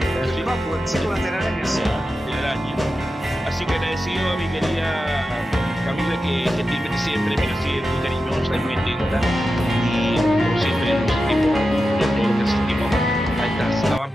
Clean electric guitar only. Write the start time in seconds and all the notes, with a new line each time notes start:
0.00 F2 C3 F3 A3 C4 F4
0.23 F3 A3 C4 F4
0.46 F2 C3 F3 A3 C4 F4
1.16 F3 A3 C4 F4
1.38 F3 A3 C4 F4
1.61 F3 A3 C4 F4
1.84 D2 A2 D3 A3 F4
2.07 D3 A3 F4
2.29 D2 A2 D3 A3 F4
2.99 D3 A3 F4
3.21 A2 D3 A3 F4
3.44 D3 A3 F4
3.67 F#2 C#3 F#3 A3 C#4 F#4
3.91 F#3 A3 C#4 F#4
4.14 F#2 C#3 F#3 A3 C#4 F#4
4.82 F#3 A3 C#4 F#4
5.05 F#3 A3 C#4 F#4
5.29 F#3 A3 C#4 F#4
5.52 A#2 F3 A#3 C#4 F4 A#4
5.74 A#3 C#4 F4 A#4
5.98 A#2 F3 A#3 C#4 F4 A#4
6.68 A#3 C#4 F4 A#4
6.90 A#3 C#4 F4 A#4
7.13 A#3 C#4 F4 A#4
7.37 F2 C3 F3 A3 C4 F4
7.60 F3 A3 C4 F4
7.82 F2 C3 F3 A3 C4 F4
8.52 F3 A3 C4 F4
8.75 F3 A3 C4 F4
8.98 F3 A3 C4 F4
9.21 A#2 F3 A#3 F4 A#4
9.45 A#3 C#4 F4 A#4
9.67 A#2 F3 A#3 C#4 F4 A#4
10.38 A#3 C#4 F4 A#4
10.61 A#3 C#4 F4 A#4
10.84 A#3 C#4 F4 A#4
11.07 C#3 G#3 C#4 F4 G#4
11.30 C#4 F4 G#4
11.53 C#3 G#3 C#4 F4 G#4
12.22 C#4 F4 G#4
12.45 G#3 C#4 F4 G#4
12.68 C#4 F4 G#4
12.91 A2 E3 A3 C#4 E4 A4
13.14 A3 C#4 E4 A4
13.36 A2 E3 A3 C#4 E4 A4